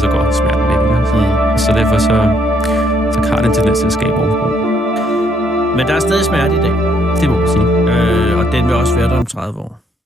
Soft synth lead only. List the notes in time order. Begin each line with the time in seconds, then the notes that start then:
0.05 C5
1.18 E5
2.32 D5
3.46 A4
4.64 F4
5.81 G4
6.93 A4
8.09 F4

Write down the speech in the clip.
så går smerten væk, ikke også? Mm. Og så derfor så, så har det en tendens til at skabe overforbrug. Men der er stadig smerte i dag, Det må man sige. øh, og den vil også være der om 30 år.